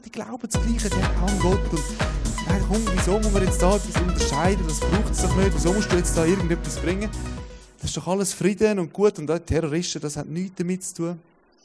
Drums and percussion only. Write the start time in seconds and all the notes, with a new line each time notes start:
0.55 kick, closed hi-hat, shaker
0.67 high conga, shaker
0.79 open hi-hat, ride, shaker
0.92 closed hi-hat, shaker
1.03 kick, clap, closed hi-hat, shaker
1.16 high conga, shaker
1.28 open hi-hat, ride, shaker
1.40 closed hi-hat, mid tom, shaker
1.52 kick, closed hi-hat, high conga, shaker
1.65 high bongo, shaker
1.76 open hi-hat, ride, shaker
1.89 closed hi-hat, high conga, shaker
2.01 kick, clap, closed hi-hat, shaker
2.14 shaker
2.25 open hi-hat, ride, high bongo, high conga, shaker
2.38 closed hi-hat, shaker
2.50 kick, closed hi-hat, shaker
2.62 high conga, shaker
2.74 clap, open hi-hat, ride, shaker
2.87 closed hi-hat, high bongo, shaker
2.98 kick, clap, closed hi-hat, shaker
3.11 high conga, shaker
3.23 open hi-hat, ride, shaker
3.35 closed hi-hat, mid tom, shaker
3.47 kick, closed hi-hat, high conga, shaker
3.60 shaker
3.71 open hi-hat, ride, shaker
3.84 closed hi-hat, high conga, shaker
3.96 kick, clap, closed hi-hat, shaker
4.09 shaker
4.20 open hi-hat, ride, high bongo, high conga, shaker
4.33 closed hi-hat, shaker
4.45 kick, closed hi-hat, shaker
4.57 high conga, shaker
4.69 open hi-hat, ride, shaker
4.82 closed hi-hat, shaker
4.94 kick, clap, closed hi-hat, shaker
5.06 high conga, shaker
5.18 open hi-hat, ride, shaker
5.31 closed hi-hat, mid tom, shaker
5.42 kick, closed hi-hat, high conga, shaker
5.55 high bongo, shaker
5.67 open hi-hat, ride, shaker
5.79 closed hi-hat, high conga, shaker
5.91 kick, clap, closed hi-hat, shaker
6.04 shaker
6.15 open hi-hat, ride, high bongo, high conga, shaker
6.28 closed hi-hat, shaker
6.40 kick, closed hi-hat, shaker
6.52 high conga, shaker
6.64 clap, open hi-hat, ride, shaker
6.77 closed hi-hat, high bongo, shaker
6.89 kick, clap, closed hi-hat, shaker
7.01 high conga, shaker
7.13 open hi-hat, ride, shaker
7.26 closed hi-hat, mid tom, shaker
7.37 kick, closed hi-hat, high conga, shaker
7.50 shaker
7.62 open hi-hat, ride, shaker
7.74 closed hi-hat, high conga, shaker
7.86 kick, clap, closed hi-hat, shaker
7.99 shaker
8.11 open hi-hat, ride, high bongo, high conga, shaker
8.23 closed hi-hat, shaker